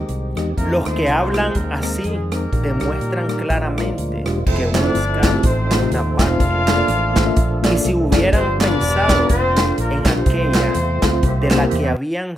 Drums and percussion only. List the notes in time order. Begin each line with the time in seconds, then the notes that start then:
0.09 closed hi-hat
0.37 cross-stick, closed hi-hat
0.58 kick, closed hi-hat
0.85 cross-stick, closed hi-hat
1.06 closed hi-hat
1.34 cross-stick, closed hi-hat
1.55 kick, closed hi-hat
1.83 cross-stick, closed hi-hat
2.04 closed hi-hat
2.32 cross-stick, closed hi-hat
2.53 kick, closed hi-hat
2.80 cross-stick, closed hi-hat
3.01 closed hi-hat
3.29 cross-stick, closed hi-hat
3.50 kick, closed hi-hat
3.78 cross-stick, closed hi-hat
3.98 closed hi-hat
4.26 cross-stick, closed hi-hat
4.47 kick, crash
4.74 snare, clap, closed hi-hat
4.95 closed hi-hat
5.23 kick, snare, clap, closed hi-hat
5.43 kick, closed hi-hat
5.71 snare, clap, closed hi-hat
5.92 closed hi-hat
6.19 kick, snare, clap, closed hi-hat
6.40 kick, closed hi-hat
6.67 snare, clap, closed hi-hat
6.88 closed hi-hat
7.16 kick, snare, clap, closed hi-hat
7.37 kick, closed hi-hat
7.64 snare, clap, closed hi-hat
7.84 closed hi-hat
8.12 kick, snare, clap, closed hi-hat
8.33 kick, closed hi-hat
8.60 snare, clap, closed hi-hat
8.81 closed hi-hat
9.09 kick, snare, clap, closed hi-hat
9.29 kick, closed hi-hat
9.57 snare, clap, closed hi-hat
9.78 closed hi-hat
10.05 kick, snare, clap, closed hi-hat
10.26 kick, closed hi-hat
10.54 snare, clap, closed hi-hat
10.74 closed hi-hat
11.02 kick, snare, clap, closed hi-hat
11.23 kick, closed hi-hat
11.50 snare, clap, closed hi-hat
11.71 closed hi-hat